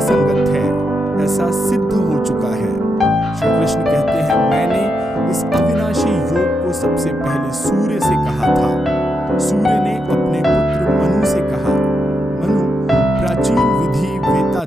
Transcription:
Already playing: F3 A3 C4 A4 C5 D5 E5 F5 G5
0.08 G1 G4 B4
0.36 B3
0.62 D4
0.87 B3
1.14 G3
1.39 B3
1.64 G3
1.89 A3
2.12 B3
2.35 A3
2.60 G3
2.80 A3
3.00 A1 G5
3.42 E3 A3 C4 E5
3.46 A4
3.86 D5
4.08 E5
4.30 E3 A3 C4 A4 G5
4.51 F5
4.70 E5
5.15 E3 A3 C4 A4
5.52 E2 D5
5.95 E3 C4 D4 G#4
6.36 C5
6.82 E3 C4 D4 G#4
7.21 E5 C6
7.27 D6 G#6
7.64 E3 C4 D4 G#4
8.02 D2 A5
8.43 F#3 C4 D4 F#5
8.47 B4
8.86 E5
9.29 F#3 C4 D4 B4
9.65 F#5
10.08 F#3 C4 D4 B4
10.44 D2 E5
10.85 G3 C4 D4 A4
11.23 D5
11.65 G3 C4 D4 A4
12.48 G3 C4 D4 A4
12.89 C2 E5
13.37 G3 C4 D4 A4
13.57 B5
14.23 G3 C4 D4 A4 A5

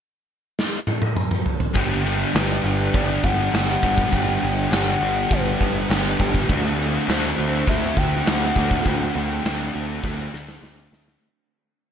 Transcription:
0.59 snare
0.87 high tom
1.02 high tom
1.16 mid tom
1.31 mid tom
1.46 floor tom
1.60 floor tom
1.75 G1 G2 D3 G3 B3 D4 G4, kick, open hi-hat
2.04 D3 G3 B3 D4 G4
2.33 G1 G2 D3 G3 B3 D4 B4, snare, open hi-hat
2.38 G4
2.63 G1 D3 G3 B3 D4 G4
2.67 G3
2.93 G1 G2 D3 G3 B3 D4 G4 D5, kick, open hi-hat
3.23 G1 D3 G3 B3 D4 G4 F#5, kick
3.51 G1 G2 D3 G3 B3 F#5, snare, open hi-hat
3.55 D4 G4
3.81 G1 D3 G3 B3 D4 G4, kick
3.85 G3
3.98 kick, snare
4.11 G1 G2 D3 G3 B3 D4 G4 G5, kick, open hi-hat
4.39 G1 D3 G3 B3 D4 G4 G5
4.44 G3
4.70 G1 G2 D3 G3 B3 D4 G4 F#5, snare, open hi-hat
5.00 G1 D3 G3 B3 D4 G4
5.29 G1 G2 D3 G3 B3 D4 G4 B4, kick, open hi-hat
5.59 G1 D3 G3 B3 D4 G4, kick
5.88 G1 G2 D3 G3 B3 D4 G4, snare, open hi-hat
5.93 G3
6.18 G1 D3 G3 B3 D4 G4, kick
6.35 kick
6.47 D2 D3 A3 C4 F#4, kick, open hi-hat
6.51 D4
6.77 A3 C4 D4 F#4
7.08 D2 D3 A3 C4 D4 F#4 C5, snare, open hi-hat
7.37 D2 A3 C4 D4 F#4
7.67 D2 D3 A3 C4 D4 F#4 E5, kick, open hi-hat
7.97 D2 A3 C4 D4 F#4 G5, kick
8.26 D2 D3 A3 C4 D4 F#4 F#5, snare, open hi-hat
8.56 D2 A3 C4 D4 F#4, kick
8.71 kick
8.84 D2 D3 A3 C4 F#4 G5, kick, open hi-hat
8.89 D4
9.14 D2 A3 C4 D4 F#4
9.44 D2 D3 A3 C4 D4 F#4, snare, open hi-hat
9.72 D2 A3 C4 D4 F#4
10.03 D2 D3 A3 C4 D4 F#4, kick, snare
10.32 D2 A3 C4 D4 F#4, snare
10.48 snare
10.62 D2 D3 A3 C4 D4 F#4, snare
10.91 D2 A3 C4 D4 F#4, snare
11.08 snare

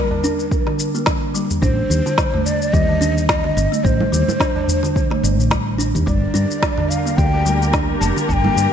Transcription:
Already playing: G3 A#4
0.11 tabla na, tabla ge
0.24 D4, shaker
0.39 tabla na, shaker
0.51 kick, shaker
0.67 D3, snare
0.79 tabla tin, shaker
0.95 A#3, shaker
1.06 kick, snare, shaker
1.35 G3, tabla tin, shaker
1.50 tabla ge, shaker
1.62 A1 D4 C5, kick, shaker
1.90 D#2, shaker
2.06 D3, shaker
2.18 kick, snare, shaker
2.33 A3, tabla na, tabla ge
2.46 D5, shaker
2.62 shaker
2.73 D#2 G3 D#5, kick, shaker
2.89 tabla na
3.01 D4, tabla tin, shaker
3.18 shaker
3.28 D#5, kick, snare, shaker
3.44 D3
3.57 G1, tabla tin, shaker
3.72 A3, shaker
3.84 A1 C5, kick, shaker
4.01 low conga
4.12 D#2 G3, shaker
4.28 low conga, shaker
4.40 D4, kick, snare, shaker
4.55 tabla na, tabla ge
4.68 tabla tin, tabla ge, shaker
4.83 D3, tabla na, shaker
4.96 kick, shaker
5.10 A3, snare
5.23 G1, tabla tin, shaker
5.39 A1, shaker
5.51 G3, kick, snare, shaker
5.78 D4, tabla tin, shaker
5.95 D#2, tabla ge, shaker
6.06 G1 D3 G3 A#3 G4 A#4 D5, kick, shaker
6.34 G2 D4, shaker
6.51 shaker
6.62 kick, snare, shaker
6.78 D3, tabla na, tabla ge
6.89 F5, shaker
7.06 A#3, shaker
7.17 D2 G5, kick, shaker
7.34 tabla na
7.45 G3, tabla tin, shaker
7.62 shaker
7.73 D4, kick, snare, shaker
8.01 F1 A5, tabla tin, shaker
8.17 D3, shaker
8.28 G1 A5, kick, shaker
8.33 G5
8.44 A#3, low conga
8.56 G2, shaker

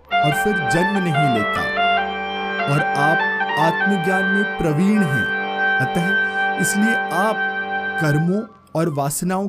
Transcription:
0.12 G2 D3 F5
0.32 G5
0.54 G5
0.74 A5
0.95 G5
1.15 F5
1.36 E5
1.56 D5
1.77 F5
1.97 G5
2.59 F5
2.79 G5
3.00 G5
3.19 A5
3.40 G5
3.49 A#5
3.59 A5
3.80 G5
4.99 G2 D3 G5

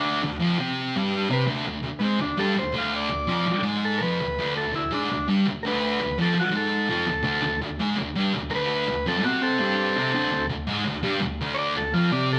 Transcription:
Already playing: D2 D3 D4
0.24 D2
0.40 F2 F3
0.59 C3 C4
0.96 G2 G3
1.30 C3 C4 B4
1.48 D2 D3
1.66 D2
1.84 D2
1.99 G#2 G#3 B3
2.04 C4
2.20 D2 D4
2.38 G2 G3 A4
2.56 D2 C5
2.73 D2 D3
2.78 F5
2.96 D5
3.09 D2
3.27 F2 F3
3.47 muted distorted electric guitar stroke
3.63 G#2 G#3
3.85 A4
3.98 F2 F3 A#4
4.03 B4
4.21 D2
4.39 D2 D3
4.56 D2 A4
4.73 D2 E4
4.91 G#2 G#3 D4
5.11 D2
5.28 G2 G3
5.46 D2
5.63 D2 D3 A#4
5.67 B4
6.01 D2
6.18 F2 F3 A4
6.35 muted distorted electric guitar stroke
6.40 F#4
6.51 G#2 G#3
6.57 A4
6.89 F2 F3
7.08 D2
7.23 D2 D3
7.42 D2
7.62 D2
7.80 G#2 G#3
7.97 D2
8.16 G2 G3
8.34 D2
8.50 D2 D3 A#4
8.55 B4
8.88 D2
9.06 F2 F3 A4
9.24 C3 C4 F#4
9.42 C4 A4
9.59 G2 G3
9.96 C3 C4
10.13 D2 D3
10.32 D2
10.49 D2
10.67 G#2 G#3
10.86 D2
11.03 G2 G3
11.21 D2
11.41 D2 D3
11.54 C#5
11.58 D5
11.76 D2 A4
11.94 F2 F3 F4
12.11 C3 C4 D5
12.33 A4

